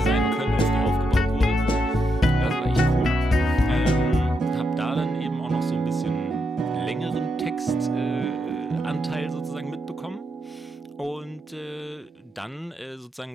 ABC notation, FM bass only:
X:1
M:4/4
L:1/16
Q:"Swing 16ths" 1/4=110
K:E
V:1 name="FM bass" clef=bass
A,,,2 z A,,, A,,,2 F,,,2 F,,,2 A,,,4 A,,,2 | B,,,2 z B,,, B,,,2 B,,,2 D,,2 A,,,4 D,,2 | z16 | z16 |
z16 | z16 |]